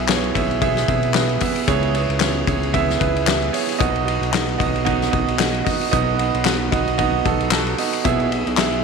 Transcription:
Already playing: analog synth bass B1, grand piano B2 B3 E4 G#4 E5
0.08 grand piano B3 E4 G#4 C#5, snare, clap, ride
0.24 ride
0.34 analog synth bass B1, grand piano B3 E4 G#4 E5, kick, ride
0.51 ride
0.62 grand piano B3 E4 G#4 E5, kick, ride
0.77 snare, ride
0.88 analog synth bass B1, grand piano B3 E4 G#4 E5, kick, ride
1.03 ride
1.14 grand piano B3 E4 G#4 B4, snare, clap, ride
1.29 ride
1.40 grand piano B3 E4 G#4 E5, kick, open hi-hat, ride
1.56 ride
1.68 analog synth bass C#2, grand piano C#3 B3 E4 G#4 C#5, kick, hi-hat pedal, ride
1.83 ride
1.95 grand piano B3 E4 G#4 C#5, ride
2.09 analog synth bass C#2, ride
2.20 grand piano B3 E4 G#4 C#5, snare, clap, ride
2.47 analog synth bass C#2, grand piano B3 E4 G#4 C#5, kick, ride
2.63 ride
2.73 grand piano B3 E4 G#4 E5, kick, ride
2.90 snare
3.00 analog synth bass C#2, grand piano B3 E4 G#4 B4, kick, ride
3.16 ride
3.26 grand piano B3 E4 G#4 E5, snare, clap, ride
3.42 ride
3.53 grand piano B3 E4 G#4 C#5, open hi-hat, ride
3.69 ride
3.79 analog synth bass B1, grand piano B2 B3 D#4 F#4 D#5, kick, hi-hat pedal, ride
3.96 ride
4.05 grand piano B3 D#4 F#4 D#5, ride
4.21 analog synth bass B1, ride
4.32 grand piano B3 D#4 F#4 D#5, snare, clap, ride
4.49 ride
4.58 analog synth bass B1, grand piano B3 D#4 F#4 D#5, kick, ride
4.75 ride
4.85 grand piano B3 D#4 F#4 D#5, kick, ride
5.02 snare, ride
5.11 analog synth bass B1, grand piano B3 D#4 F#4 D#5, kick, ride
5.28 ride
5.38 grand piano B3 D#4 F#4 D#5, snare, clap, ride
5.54 ride
5.64 grand piano B3 D#4 F#4 D#5, kick, open hi-hat, ride
5.81 ride
5.91 analog synth bass B1, grand piano B2 B3 D#4 F#4 D#5, kick, hi-hat pedal, ride
6.17 grand piano B3 D#4 F#4 B4, ride
6.34 analog synth bass B1, ride
6.45 grand piano B3 D#4 F#4 B4, snare, clap, ride
6.71 analog synth bass B1, grand piano B3 D#4 F#4 D#5, kick, ride
6.88 ride
6.98 grand piano B3 D#4 F#4 D#5, kick, ride
7.25 analog synth bass B1, grand piano B3 D#4 F#4 A4, kick, ride
7.40 ride
7.51 grand piano B3 D#4 F#4 A4, snare, clap, ride
7.67 ride
7.78 grand piano B3 D#4 F#4 D#5, open hi-hat, ride
7.93 ride
8.04 analog synth bass B1, grand piano B2 B3 E4 G#4 E5, kick, hi-hat pedal, ride
8.20 ride
8.30 grand piano B3 E4 G#4 E5, ride
8.47 analog synth bass B1, ride
8.57 grand piano B3 E4 G#4 E5, snare, clap, ride
8.72 ride

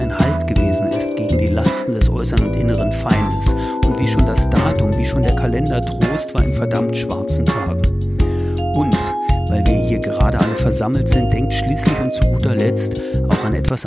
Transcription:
Already playing: fingered electric bass C2, tine electric piano D4 E4 G4 B4, vibraphone E5
0.01 closed hi-hat
0.19 fingered electric bass E2, clean electric guitar G3 C4 E4 B4, snare, closed hi-hat
0.56 fingered electric bass F2, tine electric piano D4 E4 G4 B4, vibraphone E5, kick, closed hi-hat
0.72 closed hi-hat
0.88 tine electric piano D4 E4 G4, vibraphone E5, closed hi-hat
0.93 tine electric piano C5, vibraphone D5
1.11 closed hi-hat
1.29 fingered electric bass E2, vibraphone C5, closed hi-hat
1.46 closed hi-hat
1.65 clean electric guitar G3 C4 E4 B4, snare, closed hi-hat
2.01 fingered electric bass A#1, kick, closed hi-hat
2.18 closed hi-hat
2.37 fingered electric bass A1, tine electric piano C4 E4 G4 A4, kick, closed hi-hat
2.41 tine electric piano B4, vibraphone D5
2.74 closed hi-hat
2.78 vibraphone E5
2.91 closed hi-hat
3.09 fingered electric bass G1, clean electric guitar A3 E4 G4 C5, vibraphone A5, snare, closed hi-hat
3.29 snare
3.46 fingered electric bass A1, tine electric piano C4 E4 G4 B4, kick, closed hi-hat
3.63 closed hi-hat
3.82 tine electric piano C4 E4 G4 A#4, kick, closed hi-hat
3.91 tine electric piano B4
4.01 fingered electric bass A2, closed hi-hat
4.19 fingered electric bass A1, tine electric piano E5, kick, closed hi-hat
4.37 fingered electric bass C2, tine electric piano G5, kick, closed hi-hat
4.55 fingered electric bass F1, tine electric piano C3 D#4 F4 A4 A5, clean electric guitar A3 D#4 F4 C5, vibraphone C#5, snare, closed hi-hat
4.75 fingered electric bass F#1, closed hi-hat
4.92 fingered electric bass C2, tine electric piano A5, closed hi-hat
5.10 fingered electric bass B1, closed hi-hat
5.23 vibraphone F#5
5.27 fingered electric bass A#1, tine electric piano C4 C#4 F4 G#4, vibraphone F5, kick, closed hi-hat
5.66 closed hi-hat
5.83 closed hi-hat
6.01 clean electric guitar C#4 F4 G#4 C#5, vibraphone D#5, snare, closed hi-hat
6.21 closed hi-hat
6.38 fingered electric bass C#2, vibraphone C#5, kick, open hi-hat
6.56 fingered electric bass A#2, closed hi-hat
6.73 tine electric piano A#3 C#4 F4 G#4, closed hi-hat
7.10 muted fingered electric bass stroke, closed hi-hat
7.28 fingered electric bass D#2, closed hi-hat
7.46 clean electric guitar C#4 F4 G#4 C#5, snare, closed hi-hat
7.66 fingered electric bass F2, closed hi-hat
7.84 fingered electric bass F#1, kick, closed hi-hat
8.01 closed hi-hat
8.19 fingered electric bass F1, tine electric piano C4 D#4 F4 G#4, kick, closed hi-hat
8.38 closed hi-hat
8.57 vibraphone F5, closed hi-hat
8.74 vibraphone G#5, closed hi-hat
8.92 clean electric guitar G#3 D#4 F4 C5, vibraphone G#5, snare, closed hi-hat
9.28 fingered electric bass F1, vibraphone F5, kick, closed hi-hat
9.47 fingered electric bass F2, closed hi-hat
9.65 fingered electric bass A#1, tine electric piano C4 D#4 F4 A#4, vibraphone D#5, kick, closed hi-hat
9.84 closed hi-hat
10.02 closed hi-hat
10.20 fingered electric bass C2, kick, closed hi-hat
10.39 clean electric guitar G#3 D#4 F4 C5, vibraphone C5, muted fingered electric bass stroke, snare, closed hi-hat
10.60 fingered electric bass C2
10.76 closed hi-hat
10.94 fingered electric bass A1, closed hi-hat
11.10 fingered electric bass G#1, tine electric piano C4 D#4 F#4 A#4, vibraphone F5, kick, closed hi-hat
11.50 closed hi-hat
11.67 closed hi-hat
11.85 clean electric guitar G#3 D#4 F#4 C5, vibraphone D#5, snare, closed hi-hat
12.22 fingered electric bass A#1, vibraphone C5, kick, closed hi-hat
12.40 fingered electric bass G#2, closed hi-hat
12.57 tine electric piano C4 D#4 F#4 A#4, closed hi-hat
12.95 muted fingered electric bass stroke, closed hi-hat
13.13 fingered electric bass C2, closed hi-hat
13.31 clean electric guitar G#3 D#4 F#4 C5, snare, closed hi-hat
13.50 fingered electric bass C#2

